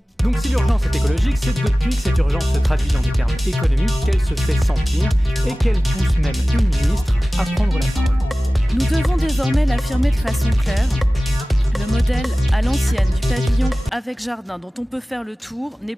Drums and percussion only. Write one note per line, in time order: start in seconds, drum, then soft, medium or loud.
0.19 kick loud
0.19 closed hi-hat medium
0.33 closed hi-hat soft
0.44 closed hi-hat medium
0.44 open hi-hat loud
0.58 closed hi-hat medium
0.68 kick loud
0.68 snare loud
0.68 closed hi-hat soft
0.68 closed hi-hat medium
0.81 snare medium
0.81 closed hi-hat soft
0.93 closed hi-hat medium
0.93 open hi-hat loud
1.07 closed hi-hat medium
1.18 kick loud
1.18 closed hi-hat medium
1.31 closed hi-hat soft
1.42 closed hi-hat medium
1.42 open hi-hat loud
1.56 closed hi-hat soft
1.66 kick loud
1.66 snare loud
1.66 closed hi-hat medium
1.81 closed hi-hat soft
1.91 closed hi-hat medium
1.91 open hi-hat medium
2.05 closed hi-hat medium
2.16 kick loud
2.16 closed hi-hat soft
2.16 closed hi-hat medium
2.30 closed hi-hat soft
2.41 closed hi-hat medium
2.41 open hi-hat loud
2.54 closed hi-hat medium
2.65 kick loud
2.65 snare loud
2.65 closed hi-hat medium
2.65 closed hi-hat soft
2.78 snare soft
2.78 open hi-hat medium
2.89 kick medium
2.89 snare soft
2.89 closed hi-hat medium
2.89 open hi-hat loud
3.03 closed hi-hat medium
3.03 closed hi-hat soft
3.14 kick loud
3.14 closed hi-hat soft
3.14 closed hi-hat medium
3.28 snare soft
3.28 closed hi-hat soft
3.39 closed hi-hat medium
3.39 open hi-hat loud
3.53 closed hi-hat soft
3.63 kick loud
3.63 snare medium
3.63 closed hi-hat soft
3.63 closed hi-hat medium
3.77 closed hi-hat soft
3.88 closed hi-hat medium
3.88 open hi-hat loud
4.01 closed hi-hat soft
4.13 kick loud
4.13 closed hi-hat medium
4.13 closed hi-hat soft
4.27 closed hi-hat soft
4.37 closed hi-hat medium
4.37 open hi-hat loud
4.51 closed hi-hat soft
4.62 kick loud
4.62 snare loud
4.62 closed hi-hat soft
4.62 closed hi-hat medium
4.76 snare medium
4.76 closed hi-hat soft
4.86 closed hi-hat medium
4.86 open hi-hat loud
5.00 closed hi-hat soft
5.11 kick loud
5.11 closed hi-hat medium
5.11 closed hi-hat soft
5.25 closed hi-hat soft
5.36 closed hi-hat medium
5.36 open hi-hat loud
5.50 closed hi-hat soft
5.60 kick loud
5.60 snare loud
5.60 closed hi-hat medium
5.60 closed hi-hat soft
5.74 closed hi-hat soft
5.85 closed hi-hat medium
5.85 open hi-hat loud
5.99 closed hi-hat soft
6.10 kick loud
6.10 closed hi-hat soft
6.10 closed hi-hat medium
6.23 closed hi-hat soft
6.34 closed hi-hat medium
6.34 open hi-hat loud
6.48 closed hi-hat soft
6.59 kick loud
6.59 snare medium
6.59 closed hi-hat medium
6.59 closed hi-hat soft
6.72 snare medium
6.72 open hi-hat medium
6.83 kick medium
6.83 snare soft
6.83 closed hi-hat medium
6.83 open hi-hat loud
6.97 closed hi-hat soft
7.08 kick loud
7.08 closed hi-hat soft
7.08 closed hi-hat loud
7.22 snare medium
7.22 closed hi-hat soft
7.33 closed hi-hat medium
7.33 open hi-hat loud
7.45 closed hi-hat soft
7.57 kick loud
7.57 snare loud
7.57 closed hi-hat medium
7.57 closed hi-hat soft
7.71 closed hi-hat soft
7.81 closed hi-hat medium
7.81 open hi-hat loud
7.96 closed hi-hat soft
8.06 kick loud
8.06 closed hi-hat medium
8.06 closed hi-hat soft
8.20 closed hi-hat soft
8.31 cross-stick medium
8.31 closed hi-hat medium
8.31 open hi-hat loud
8.45 closed hi-hat soft
8.55 kick loud
8.55 snare medium
8.55 closed hi-hat medium
8.55 closed hi-hat soft
8.68 snare soft
8.68 closed hi-hat soft
8.80 closed hi-hat medium
8.80 open hi-hat loud
8.94 closed hi-hat soft
9.05 kick loud
9.05 cross-stick medium
9.05 closed hi-hat soft
9.05 closed hi-hat medium
9.18 closed hi-hat soft
9.29 closed hi-hat medium
9.29 open hi-hat medium
9.43 closed hi-hat soft
9.54 kick loud
9.54 snare loud
9.54 closed hi-hat soft
9.54 closed hi-hat medium
9.68 closed hi-hat soft
9.78 cross-stick medium
9.78 closed hi-hat medium
9.78 open hi-hat loud
9.92 closed hi-hat soft
10.03 kick loud
10.03 closed hi-hat medium
10.17 closed hi-hat soft
10.28 cross-stick medium
10.28 closed hi-hat medium
10.28 open hi-hat medium
10.41 closed hi-hat soft
10.52 kick loud
10.52 snare loud
10.52 closed hi-hat soft
10.52 closed hi-hat medium
10.66 snare medium
10.66 open hi-hat medium
10.76 kick medium
10.76 snare soft
10.76 closed hi-hat medium
10.76 open hi-hat loud
10.90 closed hi-hat medium
10.90 closed hi-hat soft
11.01 kick loud
11.01 cross-stick medium
11.01 closed hi-hat medium
11.15 snare medium
11.15 closed hi-hat soft
11.26 closed hi-hat medium
11.26 open hi-hat loud
11.40 closed hi-hat soft
11.50 kick loud
11.50 snare loud
11.50 closed hi-hat medium
11.50 closed hi-hat soft
11.64 closed hi-hat soft
11.75 cross-stick medium
11.75 closed hi-hat medium
11.75 open hi-hat loud
11.88 closed hi-hat soft
11.88 closed hi-hat medium
11.99 kick loud
11.99 closed hi-hat medium
12.13 closed hi-hat soft
12.24 cross-stick medium
12.24 closed hi-hat medium
12.24 open hi-hat loud
12.38 closed hi-hat medium
12.48 kick loud
12.48 snare loud
12.48 closed hi-hat medium
12.48 closed hi-hat soft
12.63 snare medium
12.63 closed hi-hat soft
12.73 closed hi-hat medium
12.73 open hi-hat loud
12.87 closed hi-hat medium
12.98 kick loud
12.98 cross-stick medium
12.98 closed hi-hat medium
13.12 closed hi-hat soft
13.22 closed hi-hat medium
13.22 open hi-hat loud
13.36 closed hi-hat soft
13.47 kick loud
13.47 snare medium
13.47 closed hi-hat medium
13.47 closed hi-hat soft
13.61 closed hi-hat soft
13.72 cross-stick medium
13.72 snare loud
13.72 closed hi-hat medium
13.72 open hi-hat medium
13.86 snare soft
13.86 closed hi-hat medium